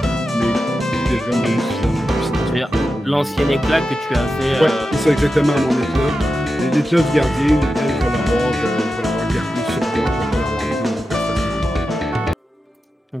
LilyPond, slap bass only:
\new Staff \with { instrumentName = "Slap bass" } { \clef bass \time 4/4 \key d \mixolydian \tempo 4 = 116 a,,16 r8 c,16 r8. e,16 a,16 r8 a,16 r16 g,16 g,,16 gis,,16 | a,,8 a,,8 r16 a,,8 r8. a,,8 a,,8 r8 | f,,8 f,,16 r8. c,8 c,8 r16 f,16 r16 e,16 r16 cis,16 | d,8 d,16 r8. a,,8 a,,8 r16 e,16 r16 d,16 r16 cis,16 |
d,8 d,16 r8. a,,8 a,,8 r16 e,16 r16 d,16 r16 cis,16 | d,8 d,16 r8. a,,8 a,,8 r16 e,16 r16 d,16 r16 e,16 | }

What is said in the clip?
mais qui devrait me donner suffisamment de puissance pour pouvoir. L'ancien éclat que tu avais. Ouais, euh, c'est exactement mon éclat. L'éclat du gardien, elle, je vais l'avoir, euh, je vais l'avoir gardé sur moi. Je ne vais pas l'avoir mis dans mon bracelet à ce moment-là.